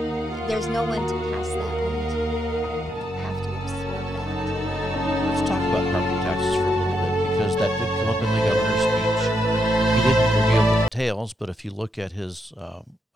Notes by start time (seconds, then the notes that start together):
Already playing: D#2 D#4 A#4 D#5 F5 F#5 D#6
0.32 F4
0.97 F#4 A#5
1.64 A#4
2.64 D#6
2.95 F#1 F#2 A4 C#5 F#5 A5 E6
3.61 C#4 C#6
4.28 D#4
4.94 C#4 C#5
5.59 F4
6.27 F#4
6.93 A4 F#5
7.58 C#5
8.23 A1 A2 A4 C5 E5 A5 B5 E6 A6
8.55 C5
9.23 B4
9.55 C5
10.54 D5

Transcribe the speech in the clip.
there's no one to pass that on to you have to absorb that Let's talk about property taxes for a little bit because that did come up in the governor's speech. He didn't reveal the details, but if you look at his um,